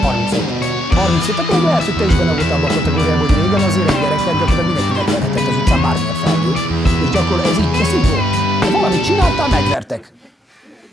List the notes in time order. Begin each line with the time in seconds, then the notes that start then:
Already playing: G3 B3 D4 G4 A4
0.02 G4, kick, closed hi-hat
0.32 D4, snare, closed hi-hat
0.47 B2
0.62 B3 C#5, closed hi-hat
0.92 E2 E3 B3 E4 G#4 D5, kick, crash
1.22 closed hi-hat
1.51 E3 B3, snare, closed hi-hat
1.66 high conga
1.80 E4 E5, closed hi-hat, high conga, low conga
1.96 E2
2.09 B3 F#5, kick, closed hi-hat
2.38 E2 E4 E5, closed hi-hat
2.68 E3 E5, snare, closed hi-hat
2.85 E2, high conga
2.98 B3 D5, closed hi-hat, low conga
3.29 G2 G3 G4 D5, kick, closed hi-hat
3.58 C#5, closed hi-hat
3.88 G3 B3 B4, snare, closed hi-hat
4.18 D4, closed hi-hat, high conga, low conga
4.34 G2
4.48 B3 D5, kick, closed hi-hat
4.77 G2 D4, closed hi-hat
4.93 snare
5.07 G3, snare, closed hi-hat
5.22 C#3, high conga
5.37 B3 B4, closed hi-hat, low conga
5.67 E2 E3 B3 E4 G#4 C#5, kick, closed hi-hat
5.96 closed hi-hat
6.25 E3 B3, snare, closed hi-hat
6.40 high conga
6.55 E4 D5, closed hi-hat, high conga, low conga
6.70 E2
6.85 B3 E5, kick, closed hi-hat
7.13 E2 E4 D5, closed hi-hat
7.44 E3 D5, snare, closed hi-hat
7.58 E2, high conga
7.74 B3 C#5, closed hi-hat, low conga
8.02 G2 G3 G4 D5, kick, closed hi-hat
8.21 B4
8.33 B4, closed hi-hat, high conga
8.62 G3 B3 A4, snare, closed hi-hat
8.77 high conga
8.92 D4, closed hi-hat, high conga, low conga
9.06 G2
9.21 B3 B4, kick, closed hi-hat
9.51 G2 D4, kick, closed hi-hat
9.66 snare, low conga